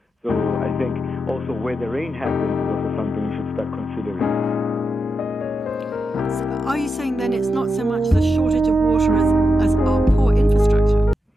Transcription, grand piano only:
0.29 2.23 F2 soft
0.29 2.24 C3 soft
0.29 2.25 G#3 soft
0.29 2.24 D#4 soft
0.29 2.25 G4 soft
2.24 4.20 F2 soft
2.24 4.21 C3 soft
2.24 4.20 A3 soft
2.24 4.19 D#4 soft
2.24 4.21 G4 medium
4.19 6.15 A#2 soft
4.19 6.16 G#3 soft
4.19 6.15 A#3 soft
4.19 6.16 C#4 soft
4.19 6.16 D#4 soft
4.19 6.16 G#4 soft
5.19 5.65 D#5 soft
5.41 5.84 C#5 soft
5.66 5.96 C5 soft
5.92 6.26 A#4 soft
6.14 8.11 C2 soft
6.14 8.12 C3 soft
6.14 8.12 A#3 soft
6.14 8.13 E4 soft
6.19 8.14 G4 soft
9.08 11.13 G#3 soft
9.08 11.13 C4 soft
9.08 9.73 D#4 soft
9.12 11.13 G4 soft
9.75 11.13 D#4 soft
9.75 11.13 F4 soft
9.75 10.58 G#4 soft
10.59 11.13 G#4 soft
11.07 11.13 A#4 soft

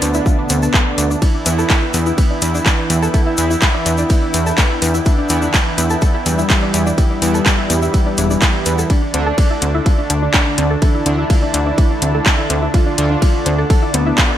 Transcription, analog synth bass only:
0.02 0.20 D2 loud
0.50 0.68 D2 medium
0.98 1.16 D2 loud
1.46 1.64 E2 loud
1.94 2.12 E2 loud
2.42 2.60 E2 medium
2.90 3.08 E2 loud
3.38 3.56 E2 loud
3.86 4.04 E2 loud
4.34 4.52 E2 medium
4.82 5.00 E2 loud
5.30 5.48 E2 loud
5.78 5.96 E2 loud
6.26 6.44 E2 loud
6.74 6.92 E2 medium
7.22 7.40 E2 loud
7.70 7.88 E2 loud
8.18 8.36 E1 loud
8.66 8.84 E2 medium
9.14 9.32 D2 loud
9.62 9.80 D2 loud
10.10 10.28 D2 medium
10.58 10.76 D2 loud
11.06 11.24 D2 loud
11.54 11.72 D2 loud
12.02 12.20 D2 medium
12.50 12.68 D2 loud
12.98 13.16 D2 loud
13.46 13.64 D2 loud
13.94 14.12 D2 loud

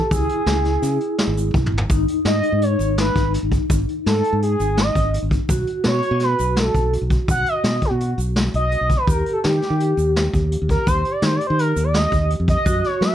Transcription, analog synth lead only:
0.00 0.11 A4 medium
0.12 1.51 G#4 medium
2.27 2.64 D#5 loud
2.63 2.98 C#5 loud
3.00 3.33 B4 medium
4.07 4.40 A4 medium
4.43 4.82 G#4 medium
4.80 5.15 D#5 loud
5.88 6.25 C#5 loud
6.23 6.61 B4 loud
6.59 6.94 A4 medium
7.31 7.50 F#5 loud
7.48 7.86 D#5 loud
7.85 8.20 F#4 medium
8.55 8.98 D#5 loud
8.97 9.11 B4 medium
9.10 9.33 A#4 loud
9.33 9.38 A4 medium
9.46 10.31 G4 medium
10.70 10.89 A#4 medium
10.87 11.13 C5 loud
11.11 11.25 D5 loud
11.23 11.37 C5 medium
11.36 11.46 D5 medium
11.47 11.60 C5 medium
11.59 11.85 A#4 medium
11.84 11.96 D5 medium
11.95 12.31 D#5 loud
12.50 12.87 D#5 loud
12.85 13.06 C#5 loud
13.04 13.14 E5 medium

